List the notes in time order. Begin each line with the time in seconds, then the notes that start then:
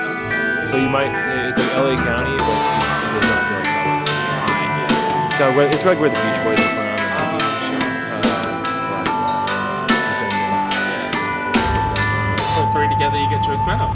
Already playing: E2 G3 A3 B3 E4 G4 E5 F#5
0.31 G4
0.50 G5
0.72 B3
1.14 G3
1.56 E3 G5, snare
1.77 high tom
1.97 B3 G5, mid tom
2.18 floor tom
2.39 D2 D3 D4 F#4 A4 F#5 A5, kick, crash
2.80 A3 C6, ride
2.89 D6
2.96 C6
3.02 A1
3.22 F#4 B5, snare, ride
3.64 D4 A5, ride
3.85 D3
4.06 A3 C6, ride
4.27 D2
4.48 D4 B5, kick, ride
4.69 D2
4.89 D3 A5, snare, ride
5.10 kick
5.31 D4 F#5, ride
5.72 A1 A2 C4 E4 E5, kick, ride
6.15 C4, ride
6.36 E2
6.56 A4, snare, ride
6.97 E4, ride
7.19 A2, kick
7.39 C4, ride
7.61 A1
7.81 E4, kick, ride
8.02 A1
8.23 E3 G5, snare, ride
8.43 kick
8.64 E4 G5, ride
9.05 G1 G3 B3 G4 D5 A5, kick, ride, tambourine
9.27 tambourine
9.47 B3 C6, ride
9.69 D2
9.88 A4 B5, snare, ride, tambourine
10.30 D4 A5, ride
10.52 G2
10.71 B3 G5, ride, tambourine
10.93 G1
11.13 D4 B5, kick, snare, ride, tambourine
11.35 G1
11.54 G3 A5, snare, ride, tambourine
11.75 kick
11.96 D4 B5, ride, tambourine
12.17 tambourine
12.38 A5, kick, crash